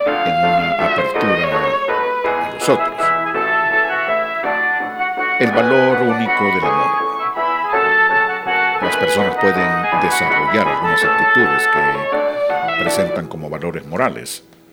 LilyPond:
<<
  \new Staff \with { instrumentName = "Violin" } { \time 3/4 \key e \phrygian \tempo 4 = 164 f''2 e''8 c''8 | dis''8. cis''4~ cis''16 b'4 | gis'2 r4 | \key a \major e''2. |
fis''2. | gis''4 fis''4 b''4 | cis'''2 b''4 | a''2 a''4 |
gis''4 fis''2 | b''2. | a''4 fis''4 a'8 cis''8 | \key d \major d''4 fis''8 e''8 d''4 | }
  \new Staff \with { instrumentName = "Bandoneon" } { \time 3/4 \key e \phrygian << { r2. | r2. | r4. e''8 e''8. gis''16 | \key a \major a''4 a''16. gis''32 fis''8 e''4 |
d''4 r8 fis''8 fis''8. d''16 | b'4 b'8 d''8 fis''4 | gis''4 r8 e''8 e''8. gis''16 | a''4 a''8 fis''8 fis''8. a''16 |
b''4 b''8 dis''8 dis''8. gis''16~ | gis''8 fis''8 fis''8 e''8 gis''8 a''8~ | a''2~ a''8 r8 | \key d \major r2. | } \\ { r2. | r2. | r4. e'8 e'8. gis'16 | a'4 a'8 fis'8 e'4 |
d'4 r8 fis'8 fis'8. d'16 | b4 b8 d'8 fis'4 | gis'4 r8 e'8 e'8. gis'16 | a'4 a'8 fis'8 fis'8. a'16 |
b'4 b'8 dis'8 dis'8. gis'16~ | gis'8 fis'8 fis'8 e'8 gis'8 a'8~ | a'2~ a'8 r8 | r2. | } >> }
  \new Staff \with { instrumentName = "Bandoneon" } { \time 3/4 \key e \phrygian <a d' f'>8 r8 <a d' f'>8 r8 <a d' f'>8 r8 | <a b dis'>8 r8 <a b dis'>8 r8 <a b dis'>8 r8 | <gis b e'>8 r8 <gis b e'>8 r8 <gis b e'>8 r8 | \key a \major r2. |
r2. | r2. | r2. | <a cis' fis'>8 r8 <a cis' fis'>8 r8 <a cis' fis'>8 r8 |
<a b dis'>8 r8 <a b dis'>8 r8 <a b dis'>8 r8 | <gis d' e'>8 r8 <gis d' e'>8 r8 <gis d' e'>8 r8 | <a cis' e'>8 r8 <a cis' e'>8 r8 <a cis' e'>8 r8 | \key d \major <a d' fis'>8 r8 <a d' fis'>8 r8 <a d' fis'>8 r8 | }
  \new Staff \with { instrumentName = "Upright piano" } { \clef bass \time 3/4 \key e \phrygian <d, d f a d' a'>8 r8 <a,, a, f a d' a'>8 r8 <d, d f a d' a'>8 r8 | <dis, dis fis b dis' a'>8 r8 <dis, dis fis b dis' a'>8 r8 <dis, dis fis b dis' a'>8 r8 | <e, e gis b gis'>8 r8 <b,, b, e gis b gis'>8 r8 <e, e gis b gis'>8 r8 | \key a \major <a,, a, e a cis' a'>8 r8 <e,, e, e a cis' a'>8 r8 <a,, a, e a cis' a'>8 r8 |
<a,, a, d fis a fis'>8 r8 <a,, a, d fis a fis'>8 r8 <a,, a, d fis a fis'>8 r32 gis,,32 a,,32 bes,,32 | <b,, b, d fis b fis'>8 r8 <fis,, fis, d fis b fis'>8 r8 <b,, b, d fis b fis'>8 r8 | <e, e a cis' a'>8 r8 <e, e a cis' a'>8 r8 <e, e gis b gis'>8 r8 | <fis, fis a cis' a'>8 r8 <cis, cis fis a cis' a'>8 r8 <fis, fis a cis' a'>8 r8 |
<fis, fis b dis' a'>8 r8 <fis, fis b dis' a'>8 r8 <fis, fis b dis' a'>8 r8 | <e, e b d' gis'>8 r8 <b,, b, e b d' gis'>8 r8 <e, e b d' gis'>8 r8 | <a,, a, e a cis' a'>8 r8 <e,, e, e a cis' a'>8 r8 <a,, a, e a cis' a'>8 r8 | \key d \major <d, d fis a d' a'>8 r8 <a,, a,>8 r8 <d, d>8 r32 gis,,32 r16 | }
  \new Staff \with { instrumentName = "Upright bass" } { \clef bass \time 3/4 \key e \phrygian d,16. r8 r32 a,,16. r8 r32 d,16. r8 r32 | dis,16. r8 r32 dis,16. r8 r32 dis,16. r8 r32 | e,16. r8 r32 b,,16. r8 r32 e,16. r8 r32 | \key a \major a,,16. r8 r32 e,,16. r8 r32 a,,16. r8 r32 |
a,,16. r8 r32 a,,16. r8 r32 a,,16. r16 gis,,32 a,,32 bes,,32 | b,,16. r8 r32 fis,,16. r8 r32 b,,16. r8 r32 | e,16. r8 r32 e,16. r8 r32 e,16. r8 r32 | fis,,16. r8 r32 cis,16. r8 r32 fis,,16. r8 r32 |
fis,,16. r8 r32 fis,,16. r8 r32 fis,,16. r8 r32 | e,16. r8 r32 b,,16. r8 r32 e,16. r8 r32 | a,,16. r8 r32 e,,16. r8 r32 a,,16. r8 r32 | \key d \major d,16. r8 r32 a,,16. r8 r32 d,16. r16 gis,,32 r16 | }
>>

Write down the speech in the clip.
en una apertura a los otros. El valor único del amor las personas pueden desarrollar algunas actitudes que presentan como valores morales,